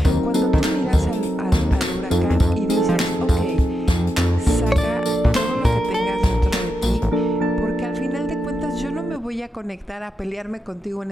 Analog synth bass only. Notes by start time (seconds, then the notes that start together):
0.05 D#2
0.34 D#3
0.54 D#3
0.83 D#2
0.93 D#2
1.52 D#2
2.11 F2
2.30 E2
2.40 F2
2.70 F3
2.89 F3
3.18 F2
3.29 F2
3.88 F2
4.17 F2
4.47 A#1
5.06 A#2
5.25 A#2
5.55 A#2
5.65 A#2
6.23 A#1
6.83 A#1
7.02 A1